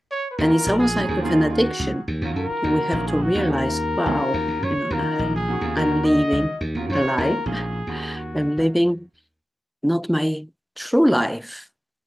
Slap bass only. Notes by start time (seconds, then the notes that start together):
0.38 D#2
0.66 A#1
1.09 D#2
1.79 C#2
2.08 D#2
2.21 D#2
2.36 F#2
2.51 muted slap bass stroke
2.64 D#2
2.92 A#1
3.35 D#2
4.06 C#2
4.34 D#2
4.48 D#2
4.62 F#2
4.77 muted slap bass stroke
4.90 D#2
5.19 A#1
5.61 D#2
6.32 C#2
6.61 D#2
6.75 D#2
6.89 F#2
7.04 muted slap bass stroke
7.18 D#2
7.46 A#1
7.87 D#2
8.57 C#2
8.85 F2
9.13 D#2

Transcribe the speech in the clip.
and it's almost like with an addiction we have to realize wow you know i I'm living a lie. I'm living not my true life.